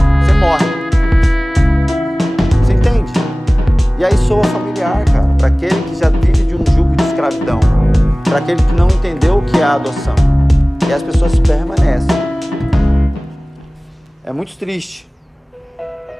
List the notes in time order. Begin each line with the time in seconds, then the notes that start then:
Already playing: C#2 C#3 G#4
0.29 kick, closed hi-hat
0.59 E3, cross-stick, snare, closed hi-hat
0.91 E4, kick, closed hi-hat
1.12 B1, kick
1.23 kick, closed hi-hat
1.55 C#2 C#3, kick, closed hi-hat
1.88 E4, closed hi-hat
2.20 snare, closed hi-hat
2.39 F#1, snare
2.51 G#1 B2, kick, closed hi-hat
2.84 kick, closed hi-hat
3.14 D#3, cross-stick, snare, closed hi-hat
3.47 kick, closed hi-hat
3.67 F#1, kick
3.79 kick, closed hi-hat
4.11 G#1 B2, kick, closed hi-hat
4.43 D#4, cross-stick, snare, closed hi-hat
4.76 closed hi-hat
4.94 B1
5.07 C#2 C#3, kick, closed hi-hat
5.39 closed hi-hat
5.70 E3, cross-stick, snare, closed hi-hat
6.03 kick, closed hi-hat
6.23 B1, kick
6.34 kick, closed hi-hat
6.66 C#2 C#3, kick, closed hi-hat
6.99 E4, cross-stick, snare, closed hi-hat
7.31 closed hi-hat
7.50 F#1
7.62 G#1 B2, kick, closed hi-hat
7.94 kick, closed hi-hat
8.25 D#3, cross-stick, snare, closed hi-hat
8.58 kick, closed hi-hat
8.78 F#1, kick
8.89 kick, closed hi-hat
9.21 G#1 B2, kick, closed hi-hat
9.54 D#4, cross-stick, snare, closed hi-hat
9.86 closed hi-hat
10.05 B1
10.17 C#2 C#3, kick, closed hi-hat
10.50 kick, closed hi-hat
10.81 E3, cross-stick, snare, closed hi-hat
11.13 kick, closed hi-hat
11.33 B1, kick
11.45 kick, closed hi-hat
11.77 C#2 C#3, kick, closed hi-hat
12.09 E4, cross-stick, snare, closed hi-hat
12.42 closed hi-hat
12.60 B1
12.73 C#2 C#3 E3 G#3, kick, snare